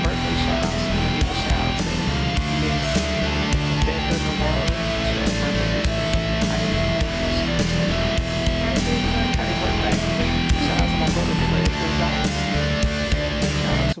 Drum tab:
CC |x-x-x-x-|x-x-x-x-|x-x-x-x-|x-x-x-x-|
SD |--o---o-|--o---o-|--o---o-|--o---o-|
BD |o---oo--|o---oo--|o---oo--|o---oo--|

CC |x-x-x-x-|x-x-x-x-|
SD |--o---o-|--o---o-|
BD |o---oo--|o---oo--|